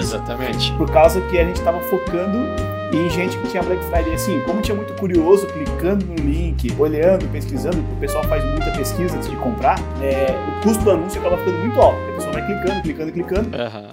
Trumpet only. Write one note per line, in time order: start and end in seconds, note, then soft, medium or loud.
0.04 0.87 G#4 medium
0.88 1.58 A#4 loud
1.57 2.11 C5 medium
2.09 2.95 D#5 medium
2.94 3.13 C5 loud
3.12 3.97 A#4 medium
3.96 4.67 C5 loud
4.66 5.03 C#5 medium
5.18 5.98 C#5 medium
8.08 8.28 D5 loud
8.27 8.59 D#5 loud
8.60 8.79 F5 loud
8.78 8.97 D#5 medium
8.95 9.14 C#5 medium
9.12 9.31 A#4 medium
9.29 9.62 G#4 loud
9.63 9.79 C4 medium
9.80 10.13 D#4 medium
10.13 10.33 G4 loud
10.31 10.68 G#4 medium
10.66 10.85 G4 medium
10.84 11.18 G#4 medium
11.16 11.36 A4 loud
11.35 11.69 A#4 loud
11.68 11.88 G#4 medium
11.86 12.20 C5 medium
12.19 12.38 D#5 loud
12.37 12.69 F5 medium
12.70 12.79 G#5 loud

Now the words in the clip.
Exatamente. Por causa que a gente estava focando em gente que tinha Black Friday assim, como tinha muito curioso clicando no link, olhando, pesquisando, porque o pessoal faz muita pesquisa antes de comprar, é, o custo do anúncio acaba ficando muito alto, porque a pessoa vai clicando, clicando, clicando, Aham.